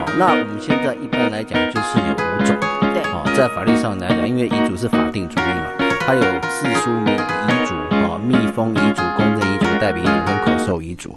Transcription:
Already playing: C#4 F4 C#5
0.07 D#4 A#4
0.28 B3 D#4 A#4
0.70 B3 D#4 A#4
1.13 B3 D#4 A#4
1.54 B3 D#4 A#4
1.76 F4 G#4
1.97 G#3 C#4 F4
2.17 G#4 B4, muted clean electric guitar stroke
2.40 G#3 C#4 F4
2.62 G#4 C#5
2.82 G#3 C#4 F4
3.04 G#4 C#5
3.25 G#3 C#4 F4 A#4 D#5
3.67 A#3 D#4 F#4
4.10 A#3 D#4 F#4
4.51 A#3 D#4 F#4
4.93 A#3 D#4 F#4
5.37 C#4 F4 F#4 A#4
5.58 muted clean electric guitar stroke
5.79 C#4 F4 A#4
5.90 A#4 C#5
6.00 F4 B4
6.21 C#4 F4 F#4 A#4
6.42 F4 A#4
6.64 C#4 F4 A#4
6.75 D#4 G#4
7.06 B3 D#4 A#4
7.18 F4 G#4
7.29 G#4 B4
7.48 B3 D#4 G#4 A#4 C#5
7.91 G#3 C#4 F4
8.33 G#3 C#4 F4
8.76 G#3 C#4 F4
8.98 F4 G#4, muted clean electric guitar stroke
9.19 G#3 C#4 F4
9.41 F4 A#4
9.61 G#3 C#4 F4 F#4 A#4
10.05 G#3 C#4 F4 G#4
10.26 F#4 A#4
10.47 A#3 D#4 F#4

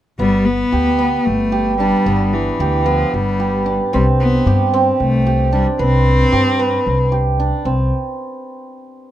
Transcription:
0.19 G1 G3 B3
0.45 B3
0.72 D2 G4
0.99 B3
1.25 G1 A3
1.52 G4
1.77 G3 D4
2.06 G1 B3
2.33 E3
2.60 D2 G4
2.86 F3 B3
3.13 G1 G3
3.40 G4
3.66 D4
3.93 C2 G3 C4
4.20 B3
4.46 G2 G4
4.74 C4
5.00 C2 A3
5.27 G4
5.53 G3 D4
5.79 C2 C4 B4
6.32 G2 G4
6.59 B4
6.86 C2
7.12 G4
7.40 D4
7.65 C2 C4

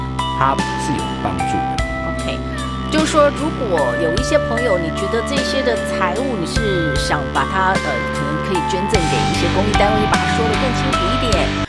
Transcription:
Already playing: C2 C3 E3 G3 B3 C4 E4 G4 B5 E6
0.19 E4 B5 D6, closed hi-hat
0.59 B3 A5, snare, closed hi-hat
0.98 E3 E6, closed hi-hat
1.38 B3 G5, closed hi-hat
1.78 C2 C3 E5 E6, kick, closed hi-hat
2.17 G3, closed hi-hat
2.57 E4 D6, closed hi-hat
2.97 B3, snare, closed hi-hat
3.37 E3 E6, closed hi-hat
3.77 B3 D5, closed hi-hat
4.17 D2 D3 A3 C4 F#4 D5 E6, kick, closed hi-hat
4.56 A3 E5, closed hi-hat
4.96 F#4 D6, closed hi-hat
5.36 C4 D5, snare, closed hi-hat
5.76 D3 E6, closed hi-hat
6.16 C4, closed hi-hat
6.55 D2 D3 C5 E6, kick, closed hi-hat
6.95 A3, kick, closed hi-hat
7.35 F#4 D6, closed hi-hat
7.75 C4 C5, snare, closed hi-hat
8.15 D3 E6, closed hi-hat
8.55 C4 A5, closed hi-hat
8.94 G1 G2 D3 G3 G5 E6, kick, crash
9.34 G1 G2 D3 G3, ride
9.74 E1 G2 D3 G3 E4 G5 D6, kick, ride
10.14 E2 G2 D3 G3 B3 F#5, snare, ride
10.53 G1 G2 D3 G3 E6, ride
10.92 G1 G2 D3 G3 E4 E5, ride
11.32 G1 G2 D3 G3 E6, kick, ride

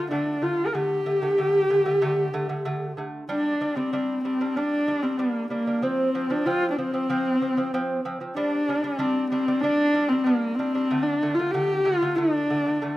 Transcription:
0.11 D3 A3 D4
0.42 D3 A3 F4
0.66 A#4
0.75 D3 A3 G4
1.06 D3 A3
1.22 D3 A3
1.38 D3 A3
1.70 D3 A3
1.86 D3 A3
2.02 D3 A3
2.34 D3 A3
2.49 D3 A3
2.65 D3 A3
2.97 D3 A3
3.29 G3 D4
3.61 G3 D4
3.75 G3 C4 D4
3.93 G3 D4
4.24 G3 C4 D4
4.41 G3 D4
4.56 G3 D4
4.88 G3 D4
5.02 G3 C4 D4
5.17 G3 A#3 D4
5.50 G3 A#3 D4
5.67 G3 D4
5.82 F3 C4
6.15 F3 C4
6.30 F3 C4 D4
6.45 F3 C4 F4
6.70 D4
6.76 F3 C4
6.93 F3 C4
7.10 F3 C4
7.42 F3 C4
7.57 F3 C4
7.74 F3 C4
8.05 F3 C4
8.20 F3 C4
8.36 G3 D4
8.69 G3 D4
8.83 G3 C4 D4
8.99 G3 D4
9.30 G3 C4 D4
9.48 G3 D4
9.61 G3 D4
9.94 G3 D4
10.08 G3 C4
10.12 D4
10.24 G3 A#3 D4
10.55 C4
10.59 G3 D4
10.75 G3 D4
10.90 D3 A3
11.03 D4
11.22 D3 A3
11.35 F4
11.39 D3 A3
11.51 D3 A3 G4
11.84 D3 A3 F4
12.02 D3 A3
12.16 D3 A3 D4
12.50 D3 A3
12.66 D3 A3
12.82 D3 A3

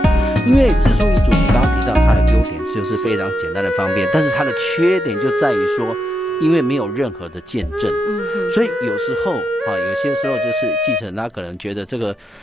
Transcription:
Already playing: C#4 F#4 G#4 D#5
0.04 D#1 D#4, kick, shaker
0.36 D#5, frame drum, shaker
0.53 D#1, kick, shaker
0.68 G#4, shaker
0.85 frame drum
1.00 D#1 D#5, shaker
1.17 kick, shaker
1.31 C#4, snare, shaker
1.49 D#1, frame drum
1.63 F#4, kick, shaker
1.81 shaker
1.95 A#1 D#4, shaker
2.13 kick
2.27 D#5, shaker
2.45 shaker
2.58 F#4
3.07 A#4
3.55 B4
3.86 C#5
4.51 A#4
5.08 A#4
5.14 G#4
5.78 F#4
7.70 G#4
8.19 A#4
8.65 B4
8.97 A#4
9.30 A#4
9.61 C#5
10.24 D#5

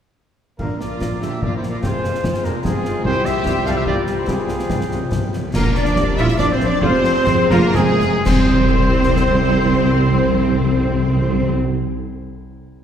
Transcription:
0.59 A#1 A#2 D3 F3 A#3 D4 F4 A#4 F5, concert bass drum, crash
0.80 A#1 A#2 D3 F4 A#4 D5, snare
1.01 A#1 A#2 D3, concert bass drum, snare
1.21 A#1 A#2 D3 G4 C5 E5, snare
1.42 A#1 A#2 D3 F4 A#4 D5, concert bass drum
1.56 E4 A4 C5
1.63 A#1 A#2 D3, snare
1.70 F4 A#4 D5
1.82 F1 F2 C3 G#3 C4 F4 G#4 C5 G5, concert bass drum, snare
2.04 F1 F2 C3, snare
2.14 snare
2.24 F1 F2 C3, concert bass drum, snare
2.34 snare
2.44 F1 F2 C3 D4 G4 A#4, snare
2.63 F1 F2 C3 C4 F4 G#4, concert bass drum, snare
2.84 F1 F2 C3, snare
3.04 C2 C3 G3 E4 G4 C5 G5, concert bass drum
3.24 C2 C3 G4 C5 E5, snare
3.45 C2 C3, concert bass drum, snare
3.66 C2 C3 A4 D5 F5, snare
3.76 G4 C5 E5
3.86 C2 C3 F4 A#4 D5, concert bass drum
4.07 C2 C3, snare
4.18 E4 A4 C5
4.28 C2 C3 F3 C4 F4 G#4 G5, concert bass drum, snare
4.36 C3
4.43 C3
4.49 C2 C3, snare
4.57 C3, snare
4.65 C3
4.70 C2 C3, concert bass drum, snare
4.81 C3, snare
4.89 C2 C3, snare
4.98 C3
5.05 C3
5.12 C2 C3, concert bass drum, snare
5.21 C3
5.27 C3
5.33 C2 C3, snare
5.44 C3
5.54 A#1 D3 A#3 F4 A#4, concert bass drum, snare, crash, cymbal swell
5.74 F3 D4 D5, snare
5.85 snare
5.96 A#1 A#3 G4, concert bass drum, snare
6.16 A#1 G3 E4 F4 E5, snare
6.28 snare
6.38 A#1 F3 D4 F4 D5, concert bass drum, snare
6.52 E3 C4 C5
6.60 A#1 A#3, snare
6.67 F3 D4 D5
6.81 F1 F3 G#3 C4 F4 G4 C5, concert bass drum
7.04 snare
7.27 F1 G#3 G#4, concert bass drum, snare
7.50 F1 D3 A#3 F4 A#4, snare
7.75 F1 C3 G#3 C4 G#4 C5, concert bass drum, snare
8.00 F1 G#3, snare
8.26 C2 C3 C4 E4 G4 C5, concert bass drum, snare, crash
8.32 C3
8.39 C3
8.46 C3
8.53 C3
8.60 C3
8.67 C3
8.74 C3
8.81 C3
8.87 C3
8.94 C3
9.01 C3, snare
9.07 C3
9.14 C3, snare
9.21 C3
9.28 C3
9.35 C3
9.42 C3
9.49 C3
9.56 C3
9.64 C3
9.71 C3
9.79 C3
9.85 C3
9.93 C3
9.99 C3
10.07 C3
10.13 C3
10.20 C3
10.27 C3
10.33 C3
10.39 C3
10.46 C3
10.53 C3
10.60 C3
10.66 C3
10.73 C3
10.80 C3
10.87 C3
10.95 C3
11.01 C3
11.08 C3
11.15 C3
11.21 C3
11.28 C3
11.35 C3
11.41 C3
11.48 C3

